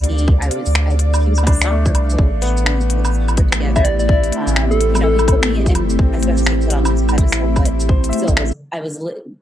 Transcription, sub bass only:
Already playing: D2
0.66 D2
1.94 C2
2.18 A1
4.46 A1
5.74 G1
5.99 A1
8.28 A1

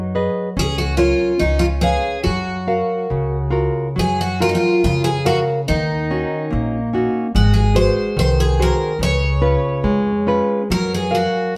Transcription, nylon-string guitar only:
Already playing: F#3
0.15 G#4 B4 D#5
0.57 C#4
0.98 F#3 A#4 C#5
1.40 C#4
1.83 B4 C#5 F5
2.24 F#3
2.67 F#4 A#4 F5
3.10 C#3
3.50 F4 F#4 A#4
3.96 F#3
4.40 F4 F#4 A#4
4.85 C#3
5.25 F#4 A#4 F5
5.69 D#3
6.11 C#4 D#4 F#4
6.51 A#3
6.93 C#4 D#4 F#4
7.35 G#3
7.75 F#4 G#4 C5
8.17 D#3
8.59 F#4 G#4 C5
9.01 C#3
9.41 C#4 F4 B4
9.84 G#3
10.27 C#4 F4 B4
10.71 F#3
11.11 F#4 A#4 F5

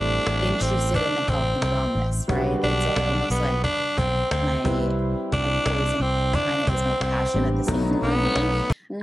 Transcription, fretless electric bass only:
Already playing: A1
0.27 A1
0.60 A1
1.28 A1
1.61 C2
1.95 A1
2.29 B1
2.63 B1
2.96 B1
3.30 B1
3.97 B1
4.31 D2
4.65 C2
5.32 C2
5.66 C2
5.99 C2
6.67 C2
7.00 C2
7.34 A1
7.68 B1
8.02 B1
8.35 B1

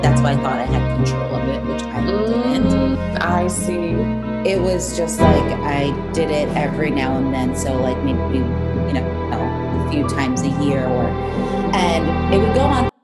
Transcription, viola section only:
0.01 A#3
0.34 A#3
0.67 A#3
1.00 A#3
1.32 A#3
1.63 A#3
1.96 A#3
2.27 A#3
2.60 G#3
2.92 G#3
3.24 G#3
3.57 G#3
3.90 A3
4.23 A3
4.54 A3
4.87 A3
5.20 G3
10.36 G3

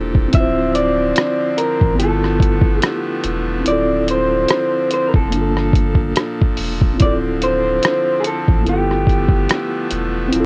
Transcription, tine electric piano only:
Already playing: A#3 D4 E4 F4 A4 C5
0.28 C4
0.32 E4
0.36 F4
0.40 C5
1.95 B3 E4
2.03 F4 A4
3.61 C4 E4
3.69 F4 A4
5.30 A#3 D4
5.38 F4
5.42 A4
6.94 C4
6.98 E4
7.02 F4 A4
8.61 A#3
8.65 B3 E4 F4
8.73 A4
10.28 C4
10.33 E4 F4
10.40 A4

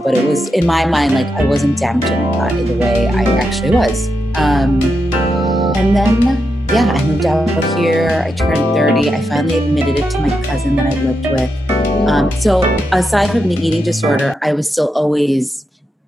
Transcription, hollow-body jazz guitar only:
0.17 G3 C#4 F4
1.12 G3 G4
1.40 A3 A4
2.05 G3 G4
2.51 F3 F4
2.81 G3 G4
3.44 G3 G4
3.72 A3 A4
4.37 G3 G4
4.83 F3 F4
5.12 G3 G4
5.77 G3 G4
6.05 A#3 A#4
6.71 G3 G4
7.20 F3 F4
7.48 G3 G4
8.88 A#3 A#4
9.06 A3 A4
9.35 C4 C5
9.52 D4 D5
9.81 E4 E5
10.01 F#4 F#5
10.14 G4 G5
10.31 F#4 F#5
10.48 E4 E5
10.78 D4 D5
10.96 C4 C5
11.25 D#4 D#5
12.64 A4
12.80 B4

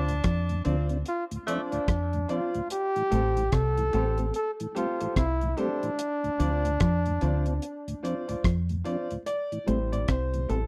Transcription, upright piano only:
0.64 F4 C5 D5
0.90 C5 D5
1.46 F4 C5 D5
1.71 F4 C5 D5
2.28 F4 C5 D5
3.11 G4 A4 C5
3.93 G4 A4 C5
4.18 A4 C5
4.75 G4 A4 C5
5.00 G4 A4 C5
5.57 G4 A4 C5
6.39 F4 C5 D5
7.21 F4 C5 D5
7.46 C5 D5
8.03 F4 C5 D5
8.28 F4 C5 D5
8.84 F4 C5 D5
9.26 D5
9.66 G3 C4 E4 C5
9.92 D5
10.09 C5
10.50 A4

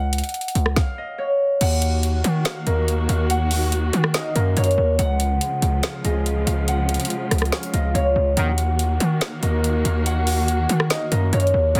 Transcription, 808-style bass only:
Already playing: C#2
0.55 C#2
1.61 D#2
2.24 D#3
2.67 D#2
3.09 D#2
3.93 D#3
4.36 F#2
4.57 F#2
4.78 D#2
4.99 C#2
5.62 C#2
6.05 C#2
6.47 C#2
7.31 C#2
7.74 C#2
7.95 C#2
8.16 C#2
8.37 D#2
9.00 D#3
9.43 D#2
9.85 D#2
10.69 D#3
11.12 F#2
11.33 F#2
11.54 D#2
11.75 C#2

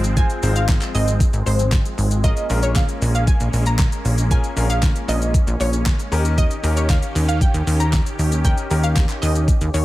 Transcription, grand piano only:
0.17 C4 F4 G#4 C5
0.43 C4 F4 G#4 C5
2.24 C#4 F4 G#4 A#4
2.50 C#4 F4 G#4 A#4
4.31 C#4 F4 G#4 A#4
4.57 C#4 F4 G#4 A#4
6.12 C#4 D#4 G4 A#4
6.63 C#4 D#4 G4 A#4
8.45 C#4 D#4 G4 A#4
8.70 C#4 D#4 G4 A#4

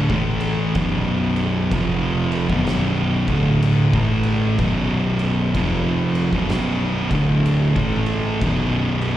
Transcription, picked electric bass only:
0.10 A1
0.76 B0
1.71 F1
2.50 B0
3.28 D1
3.94 A1
4.59 B0
5.55 F1
6.33 B0
7.10 D1
7.76 A1
8.42 B0

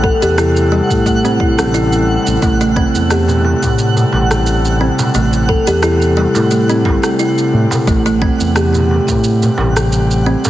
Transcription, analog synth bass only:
Already playing: A1
0.22 E2
0.91 A2
1.59 A1
2.27 A1
2.42 A1
2.95 E2
3.63 A2
4.13 A1
5.15 A1
5.68 E2
6.36 A2
6.85 G1
7.54 A2
7.88 A1
8.40 E2
9.08 A2
9.58 A1

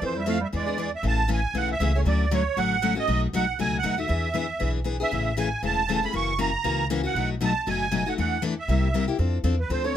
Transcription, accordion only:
0.05 C5
0.18 E5
0.29 F5
0.43 E5
0.56 D5
0.95 E5
1.08 A5
1.33 G#5
1.57 F#5
1.72 E5
1.96 C#5
2.08 D5
2.33 C#5
2.58 F#5
2.99 D#5
3.35 F#5
3.60 G#5
3.79 F#5
3.99 E5
5.02 E5
5.38 G#5
5.65 A5
6.05 B5
6.16 C#6
6.41 A#5
7.06 F#5
7.44 A5
7.69 G#5
8.09 F#5
8.19 F#5
8.59 E5
9.60 B4
9.72 C5
9.84 C#5

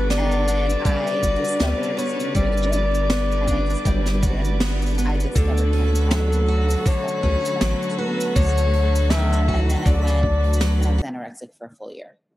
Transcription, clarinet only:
0.10 D5
0.86 D5
1.98 C#5
2.36 D5
5.29 B4
5.36 A4
6.12 A4
6.87 C#5
7.98 B4
8.36 C#5
9.10 E5
9.86 D5

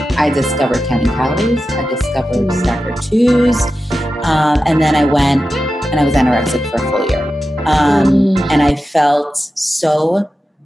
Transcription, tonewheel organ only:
0.27 C4 E4 F4 A4
1.05 C4 E4 F4 G4
1.68 C4 E4 F4 C5
2.49 A#3 D4 F4 A4
3.27 A#3 D4 F4 C5
3.90 A#3 D4 F4 A#4
4.71 C4 E4 F4 A4
5.35 C4 E4 F4 A4
6.14 C4 E4 F4 A4
6.77 C4 E4 F4 G4
7.58 C4 E4 F4 A4
8.35 C4 E4 F4 A4

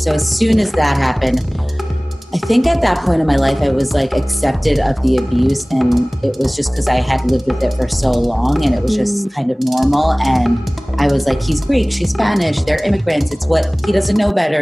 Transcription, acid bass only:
Already playing: D2
0.53 B1
0.74 D2
1.16 A1
1.58 D2
2.64 B1
2.85 A1
3.06 C2
3.28 C2
3.91 C2
4.12 C2
4.55 G1
4.97 C2
5.81 E2
5.92 C2
6.45 B1
6.66 B1
7.29 A1
7.50 B1
7.92 F#1
8.35 B1
9.83 C2
10.04 C2
10.67 G1
10.88 C2
11.30 G1
11.73 C2
12.57 E2
12.68 C2
13.21 D2
13.42 D2
14.05 B1
14.26 D2

